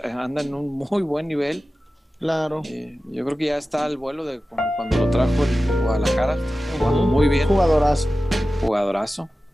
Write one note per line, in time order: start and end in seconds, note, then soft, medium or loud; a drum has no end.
0.38 closed hi-hat soft
1.52 closed hi-hat soft
2.64 closed hi-hat soft
3.77 closed hi-hat soft
4.58 4.91 F5 medium
4.91 6.76 A#1 medium
4.91 8.68 F3 soft
4.91 8.68 A#3 soft
4.91 8.68 C4 soft
4.91 5.71 D5 medium
4.91 brush sweep soft
4.91 snare soft
4.96 8.68 D4 soft
5.68 6.03 A#4 medium
6.05 6.85 C5 medium
6.05 brush sweep soft
6.05 snare soft
6.05 hi-hat pedal soft
6.80 7.16 A1 medium
6.80 7.19 A4 medium
6.90 6.92 G#4 soft
7.18 8.68 F1 medium
7.18 7.93 A#4 medium
7.18 brush sweep soft
7.95 8.53 A#4 soft
8.31 8.68 A4 soft
8.31 brush sweep soft
8.31 snare soft
8.31 hi-hat pedal soft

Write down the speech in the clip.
eh, anda en un muy buen nivel. Claro. Eh, yo creo que ya está al vuelo de como cuando lo trajo el, el Guadalajara, está jugando muy bien, Un jugadorazo. jugadorazo.